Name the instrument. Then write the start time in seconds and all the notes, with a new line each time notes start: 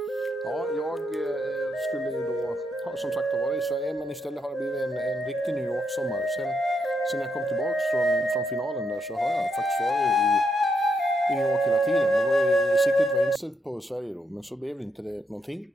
alto flute
0.08 C5
0.51 A#4
0.92 G#4
1.34 C5
1.73 D#5
2.12 A#4
2.72 C5
2.93 C#5
4.53 C5
4.92 D#5
5.32 C#5
5.71 C5
6.08 D#5
6.45 F5
6.85 C5
7.42 C#5
7.60 D#5
9.15 F5
9.52 G5
9.90 G#5
10.63 G5
10.99 F5
11.36 C#5